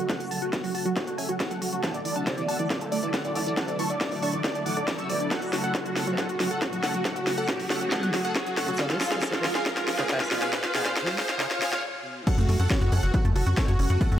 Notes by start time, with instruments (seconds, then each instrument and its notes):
Already playing: analog synth pad C#3 F#3 A3 F#4 A4, riser
0.09 synth arpeggio sound F#3, supersaw synth A4 F#5, kick, snare, closed hi-hat
0.20 supersaw synth F#4, synth arpeggio sound F#5, closed hi-hat
0.31 synth arpeggio sound F#3, supersaw synth F#5 A5, open hi-hat
0.42 supersaw synth F#4, synth arpeggio sound F#4, closed hi-hat
0.53 supersaw synth F#4, synth arpeggio sound C#5, kick, snare, closed hi-hat
0.64 synth arpeggio sound F#3, supersaw synth F#4, open hi-hat
0.74 synth arpeggio sound F#4, supersaw synth F#5 A5, open hi-hat
0.85 synth arpeggio sound F#3, supersaw synth F#4, closed hi-hat
0.96 supersaw synth F#4, synth arpeggio sound C#5, kick, snare, closed hi-hat
1.07 supersaw synth F#4, synth arpeggio sound F#5, closed hi-hat
1.18 synth arpeggio sound C#4, supersaw synth E5 G#5, open hi-hat
1.29 synth arpeggio sound F#3, supersaw synth F#4, closed hi-hat
1.40 supersaw synth F#4, synth arpeggio sound C#5, kick, snare, closed hi-hat
1.50 synth arpeggio sound F#3, supersaw synth A4 F#5, closed hi-hat
1.62 synth arpeggio sound F#3, supersaw synth F#4, open hi-hat
1.73 synth arpeggio sound F#3, supersaw synth F#4, closed hi-hat
1.83 analog synth pad D3 E4, synth arpeggio sound E3, supersaw synth F#5 A5, kick, snare, closed hi-hat
1.94 synth arpeggio sound A4, supersaw synth D5, closed hi-hat
2.05 synth arpeggio sound E3, supersaw synth D5, open hi-hat
2.16 synth arpeggio sound D4, supersaw synth F#5 A5, closed hi-hat
2.27 synth arpeggio sound F#4, supersaw synth D5, kick, snare, closed hi-hat
2.37 synth arpeggio sound E3, supersaw synth D5, closed hi-hat
2.48 synth arpeggio sound D4, supersaw synth F#5 A5, open hi-hat
2.59 synth arpeggio sound E3, supersaw synth D5, closed hi-hat
2.70 synth arpeggio sound F#4, supersaw synth D5, kick, snare, closed hi-hat
2.81 synth arpeggio sound A4, closed hi-hat
2.92 synth arpeggio sound A3, supersaw synth D5, open hi-hat
3.03 synth arpeggio sound E3, supersaw synth D5, closed hi-hat
3.14 synth arpeggio sound F#4, supersaw synth D5 F#5, kick, snare, closed hi-hat
3.25 synth arpeggio sound E3, supersaw synth D5, closed hi-hat
3.35 synth arpeggio sound E3, supersaw synth D5, open hi-hat
3.46 synth arpeggio sound E3, supersaw synth D5, closed hi-hat
3.57 synth arpeggio sound E3, supersaw synth F#5 A5, kick, snare, closed hi-hat
3.68 synth arpeggio sound A4, supersaw synth D5, closed hi-hat
3.79 synth arpeggio sound E3, supersaw synth A5 C#6, open hi-hat
3.90 synth arpeggio sound D4, supersaw synth D5, closed hi-hat
4.01 synth arpeggio sound F#4, supersaw synth D5, kick, snare, closed hi-hat
4.12 synth arpeggio sound E3, supersaw synth D5, open hi-hat
4.22 synth arpeggio sound D4, supersaw synth A5 C#6, open hi-hat
4.33 synth arpeggio sound E3, supersaw synth D5, closed hi-hat
4.44 synth arpeggio sound F#4, supersaw synth D5, kick, snare, closed hi-hat
4.55 synth arpeggio sound A4, supersaw synth D5, closed hi-hat
4.66 synth arpeggio sound E3, supersaw synth F#5 D6, open hi-hat
4.77 synth arpeggio sound A4, supersaw synth D5, closed hi-hat
4.88 synth arpeggio sound E3, supersaw synth D5, kick, snare, closed hi-hat
4.98 synth arpeggio sound F#3, supersaw synth C#6 E6, closed hi-hat
5.09 synth arpeggio sound F#3, supersaw synth D5, open hi-hat
5.20 synth arpeggio sound D4, supersaw synth D5, closed hi-hat
5.31 analog synth pad C#3 F#4, synth arpeggio sound F#3, supersaw synth A4 F#5, kick, snare, closed hi-hat
5.42 supersaw synth F#4, synth arpeggio sound F#5, closed hi-hat
5.53 synth arpeggio sound F#3, supersaw synth F#4, snare, open hi-hat
5.64 synth arpeggio sound F#4, supersaw synth A4 F#5, closed hi-hat
5.75 supersaw synth F#4, synth arpeggio sound C#5, kick, snare, closed hi-hat
5.85 synth arpeggio sound F#3, supersaw synth F#4, closed hi-hat
5.96 synth arpeggio sound F#4, supersaw synth A4 F#5, snare, open hi-hat
6.07 synth arpeggio sound F#3, supersaw synth F#4, closed hi-hat
6.18 synth arpeggio sound F#3, supersaw synth A4 F#5, kick, snare, closed hi-hat
6.29 supersaw synth F#4, synth arpeggio sound F#5, closed hi-hat
6.40 synth arpeggio sound F#3, supersaw synth F#4, snare, open hi-hat
6.51 synth arpeggio sound F#4, supersaw synth A4 F#5, closed hi-hat
6.62 supersaw synth F#4, synth arpeggio sound C#5, kick, snare, closed hi-hat
6.73 synth arpeggio sound F#3, supersaw synth F#4, closed hi-hat
6.83 synth arpeggio sound F#4, supersaw synth A4 F#5, snare, open hi-hat
6.94 synth arpeggio sound F#3, supersaw synth F#4, closed hi-hat
7.05 synth arpeggio sound F#3, supersaw synth A4 F#5, kick, snare, closed hi-hat
7.16 supersaw synth F#4, synth arpeggio sound F#5, closed hi-hat
7.27 synth arpeggio sound F#3, supersaw synth F#4, snare, open hi-hat
7.38 synth arpeggio sound F#4, supersaw synth A4 F#5, closed hi-hat
7.48 supersaw synth F#4, synth arpeggio sound C#5, kick, snare, closed hi-hat
7.59 synth arpeggio sound F#3, supersaw synth F#4, open hi-hat
7.70 synth arpeggio sound F#4, supersaw synth A4 F#5, snare, open hi-hat
7.81 synth arpeggio sound F#3, supersaw synth F#4, closed hi-hat
7.92 synth arpeggio sound F#3, supersaw synth A4 F#5, kick, snare, closed hi-hat
8.03 supersaw synth F#4, synth arpeggio sound F#5, closed hi-hat
8.14 synth arpeggio sound F#3, supersaw synth F#4, snare, open hi-hat
8.25 synth arpeggio sound F#4, supersaw synth A4 F#5, closed hi-hat
8.35 supersaw synth F#4, synth arpeggio sound C#5, kick, snare, closed hi-hat
8.46 synth arpeggio sound F#3, supersaw synth F#4, closed hi-hat
8.57 synth arpeggio sound F#4, supersaw synth A4 F#5, snare, open hi-hat
8.68 synth arpeggio sound F#3, supersaw synth F#4, closed hi-hat
8.79 analog synth pad F3 G#3 F4 G#4, synth arpeggio sound F3, supersaw synth G#4 F5, kick, snare, closed hi-hat
8.90 supersaw synth F4, synth arpeggio sound F5, snare, closed hi-hat
9.01 synth arpeggio sound F3, supersaw synth F4, snare, open hi-hat
9.12 synth arpeggio sound F4, supersaw synth G#4 F5, snare, closed hi-hat
9.22 synth arpeggio sound F3, supersaw synth G#4 F5, kick, snare, closed hi-hat
9.33 supersaw synth F4, synth arpeggio sound F5, snare, closed hi-hat
9.44 synth arpeggio sound F3, supersaw synth F4, snare, open hi-hat
9.55 synth arpeggio sound F4, supersaw synth G#4 F5, snare, closed hi-hat
9.66 synth arpeggio sound F3, supersaw synth G#4 F5, kick, snare, closed hi-hat
9.77 supersaw synth F4, synth arpeggio sound F5, snare, closed hi-hat
9.88 synth arpeggio sound F3, supersaw synth F4, snare, open hi-hat
9.98 synth arpeggio sound F4, supersaw synth G#4 F5, snare, closed hi-hat
10.09 synth arpeggio sound F3, supersaw synth G#4 F5, kick, snare, closed hi-hat
10.20 supersaw synth F4, synth arpeggio sound F5, snare, closed hi-hat
10.31 synth arpeggio sound F3, supersaw synth F4, snare, open hi-hat
10.42 synth arpeggio sound F4, supersaw synth G#4 F5, snare, closed hi-hat
10.53 synth arpeggio sound F3, supersaw synth G#4 F5, kick, snare, closed hi-hat
10.64 supersaw synth F4, synth arpeggio sound F5, snare, closed hi-hat
10.74 synth arpeggio sound F3, supersaw synth G#4 F5, snare, open hi-hat
10.86 supersaw synth F4, synth arpeggio sound F5, snare, closed hi-hat
10.96 synth arpeggio sound F3, supersaw synth G#4 F5, kick, snare, closed hi-hat
11.07 supersaw synth F4, synth arpeggio sound F5, snare, open hi-hat
11.18 synth arpeggio sound F3, supersaw synth G#4 F5, kick, snare, open hi-hat
11.29 supersaw synth F4, synth arpeggio sound F5, snare, closed hi-hat
11.40 synth arpeggio sound F3, supersaw synth G#4 F5, kick, snare, closed hi-hat
11.51 supersaw synth F4, synth arpeggio sound F5, snare, closed hi-hat
11.62 synth arpeggio sound F3, supersaw synth G#4 F5, snare, open hi-hat
11.73 supersaw synth F4, synth arpeggio sound F5, snare, closed hi-hat
12.27 analog synth pad C#3 F#3 A3 F#4 A4, synth arpeggio sound F#3, supersaw synth A4 F#5, kick, closed hi-hat, crash
12.38 analog synth bass F#2, synth arpeggio sound A3, supersaw synth F#4, closed hi-hat
12.49 analog synth bass F#2, synth arpeggio sound A3, supersaw synth F#4, open hi-hat
12.59 analog synth bass F#2, synth arpeggio sound F#4, supersaw synth A4 F#5, closed hi-hat
12.70 synth arpeggio sound C#4, supersaw synth F#4, kick, snare, closed hi-hat
12.81 analog synth bass F#2, supersaw synth F#4, synth arpeggio sound F#4, closed hi-hat
12.92 analog synth bass F#2, synth arpeggio sound C#4, supersaw synth A4 F#5, open hi-hat
13.03 analog synth bass F#1, supersaw synth F#4, synth arpeggio sound F#5, closed hi-hat
13.14 synth arpeggio sound F#3, supersaw synth F#4, kick, closed hi-hat
13.25 analog synth bass F#2, synth arpeggio sound A3, closed hi-hat
13.36 analog synth bass F#1, supersaw synth F#4, synth arpeggio sound A4, open hi-hat
13.46 analog synth bass F#2, supersaw synth F#4, synth arpeggio sound F#4, closed hi-hat
13.57 synth arpeggio sound C#4, supersaw synth A4 C#5, kick, snare, closed hi-hat
13.68 analog synth bass F#2, supersaw synth F#4, synth arpeggio sound C#5, closed hi-hat
13.79 analog synth bass F#1, synth arpeggio sound C#4, supersaw synth F#4, open hi-hat
13.90 analog synth bass F#2, supersaw synth F#4, synth arpeggio sound F#5, closed hi-hat
14.01 synth arpeggio sound F#3, supersaw synth A4 F#5, kick, closed hi-hat
14.12 analog synth bass F#2, synth arpeggio sound A3, supersaw synth F#4, closed hi-hat